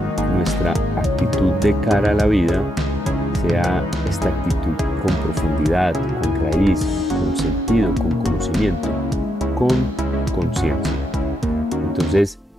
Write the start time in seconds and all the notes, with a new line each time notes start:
Already playing: A#2 D#3 G#3 D#4 D#5
0.18 G#1 A#3 D#4 G#4, closed hi-hat
0.46 G#1 D#5, snare, closed hi-hat
0.75 G#1 A#3 D#4 G#4, kick, closed hi-hat
1.04 C#2 C#3 E3 G#3 C#5, kick, closed hi-hat
1.19 mid tom
1.33 C#2 C#4 E4 G#4, kick, closed hi-hat, cowbell
1.62 C#2, closed hi-hat, high tom
1.91 B1 C#4 E4 G#4, closed hi-hat, mid tom
2.05 floor tom
2.19 C#2 C#3 E3 G#3 D#4, kick, closed hi-hat
2.48 C#2 C#4 E4 G#4, kick, closed hi-hat
2.77 C#2, snare, closed hi-hat
3.06 C#2 C#4 E4 G#4, kick, closed hi-hat
3.35 kick, closed hi-hat
3.50 mid tom
3.64 C#2 C#4 E4 B4, closed hi-hat
3.93 C#2, snare, closed hi-hat
4.07 mid tom
4.22 B1 C#4 E4 G#4, closed hi-hat
4.50 C#2 A#3, kick, closed hi-hat
4.79 C#2 C#4 E4 G#4, kick, closed hi-hat
5.08 C#2, snare, closed hi-hat
5.37 C#2 C#4 E4 G#4, kick, closed hi-hat
5.66 kick, closed hi-hat, high tom
5.95 C#2 C#4 E4 F#4 G#4 E5, closed hi-hat, mid tom
6.09 mid tom
6.23 C#2 E4 G#5, closed hi-hat, mid tom
6.52 E1 C#4 D#4 E4 G#4, closed hi-hat, floor tom
6.67 floor tom
6.81 F#1 D#4, kick, closed hi-hat, crash
7.10 F#1 A#3 C#4 F#4, closed hi-hat
7.39 F#1, snare, closed hi-hat
7.68 F#1 A#3 C#4 F#4, closed hi-hat
7.82 A#3 C#4 E4
7.97 A#3, kick, closed hi-hat
8.11 mid tom
8.25 F#1 A#3 C#4 F#4, closed hi-hat, mid tom
8.40 A#3 C#4 F#4
8.54 F#1 A#3, snare, closed hi-hat
8.83 C#2 G#3 C#4 E4, closed hi-hat
9.12 G#3, kick, closed hi-hat
9.41 C#2 G#3 C#4 E4, closed hi-hat
9.69 C#2, snare, closed hi-hat
9.99 C#2 G#3 C#4 E4, closed hi-hat
10.13 G#3 C#4 E4
10.27 kick, closed hi-hat
10.42 mid tom
10.56 C#2 G#3 C#4 F#4, kick, closed hi-hat, mid tom
10.71 G#3 C#4 E4
10.85 C#2, snare, closed hi-hat
11.14 C#2 G#3 C#4 E4, kick, closed hi-hat
11.43 D#2 A#3, kick, closed hi-hat
11.71 D#2 A#3 C#4 D#4 F#4, closed hi-hat
12.00 D#2, snare, closed hi-hat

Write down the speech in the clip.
nuestra actitud de cara a la vida sea esta actitud con profundidad, con raíz, con sentido, con conocimiento, con conciencia. Entonces,